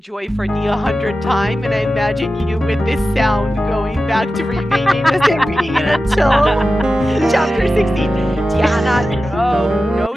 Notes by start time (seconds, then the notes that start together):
0.28 G#1
0.48 D#3 D#4 G#4
0.86 D#2 C#3 C#4 C#5
1.05 G3 G4 A#4
1.24 G3 G4 A#4
1.43 A#1
1.64 C#3 C#4 C#5
1.84 C#3 C#4 C#5
2.21 F3 F4 G#4
2.40 D#2
2.61 C#3 C#4 C#5
2.79 G3 G4 A#4
2.97 G#1
3.19 C3 C4 C5
3.57 D#3 D#4 G#4
3.94 D#2 C#3 C#4 C#5
4.15 G3 G4 A#4
4.34 G3 G4 A#4
4.51 A#1
4.71 C#3 C#4 C#5
4.91 C#3 C#4 C#5
5.30 F3 F4 G#4
5.46 D#2
5.68 C#3 C#4 C#5
5.85 A#1 G3 G4 A#4
6.05 G#1
6.24 C3 C4 C5
6.44 D#3 G#3
6.62 G3 G4
6.82 G#3 C4
7.00 D#2 C3 C4
7.19 D#3 G3 A#3 D#4
7.39 C4 C5
7.58 G#1 C3 F3
7.77 F#3 F#4
7.97 C3 D#3 F#3 C4
8.36 D#3 G#3 D#4
8.54 D#2
8.75 F#3 F#4
8.94 C3 C4
9.12 C#2
9.33 F3 F4
9.50 D#3 G3
9.70 G#3 G#4
9.87 F3 A#3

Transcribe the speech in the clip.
joy for the hundredth time. And I imagine you with this sound going back to remain nameless and reading it until chapter 16. Diana, no, no,